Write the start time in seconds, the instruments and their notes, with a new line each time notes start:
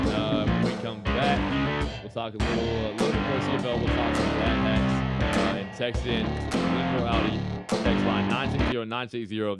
0.03 fingered electric bass G1, overdriven electric guitar G2 D3, kick, snare, open hi-hat
0.17 fingered electric bass G1, overdriven electric guitar G2 D3
0.32 fingered electric bass G1, overdriven electric guitar G2 D3
0.47 fingered electric bass A#1, overdriven electric guitar A#2 F3, kick
0.62 snare, open hi-hat
1.06 fingered electric bass C#2, overdriven electric guitar C#3 G#3, kick
1.21 fingered electric bass C2, overdriven electric guitar C3 G3, snare, open hi-hat
1.35 fingered electric bass G1, overdriven electric guitar G2 D3, kick
1.51 fingered electric bass C#2, overdriven electric guitar C#3 G#3
1.66 fingered electric bass D2, overdriven electric guitar D3 A3
1.81 kick, crash
2.40 fingered electric bass D1, overdriven electric guitar D2 A2, kick, crash
2.54 fingered electric bass D1, overdriven electric guitar D2 A2
2.99 snare, clap, crash
3.13 fingered electric bass G1, overdriven electric guitar G2 D3 G3, kick
3.57 muted overdriven electric guitar stroke, muted fingered electric bass stroke, crash
3.72 fingered electric bass D1, overdriven electric guitar D2 A2
3.86 fingered electric bass D1, overdriven electric guitar D2 A2 D3, kick
4.16 snare, clap, crash
4.46 fingered electric bass C2, overdriven electric guitar C3 G3 C4, kick
4.76 kick, crash
5.20 fingered electric bass D1, overdriven electric guitar D2 A2 D3, kick
5.34 snare, clap, crash
5.94 kick, crash
6.09 fingered electric bass D1, overdriven electric guitar D2 A2
6.24 fingered electric bass D1, overdriven electric guitar D2 A2
6.52 fingered electric bass F1, overdriven electric guitar F2 C3 F3, snare, clap, crash
6.97 fingered electric bass D1, overdriven electric guitar D2 A2
7.12 fingered electric bass D1, overdriven electric guitar D2 A2, kick, crash
7.26 fingered electric bass D1, overdriven electric guitar D2 A2
7.70 snare, clap, crash
7.85 fingered electric bass G1, overdriven electric guitar G2 D3 G3, kick
8.29 muted overdriven electric guitar stroke, muted fingered electric bass stroke, crash
8.44 fingered electric bass D1, overdriven electric guitar D2 A2
8.59 fingered electric bass D1, overdriven electric guitar D2 A2 D3, kick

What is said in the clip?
Uh, when we come back, we'll talk a little a little bit more CFL. We'll talk some dad hacks uh, and text in to the Glenmore Audi text line 960-960.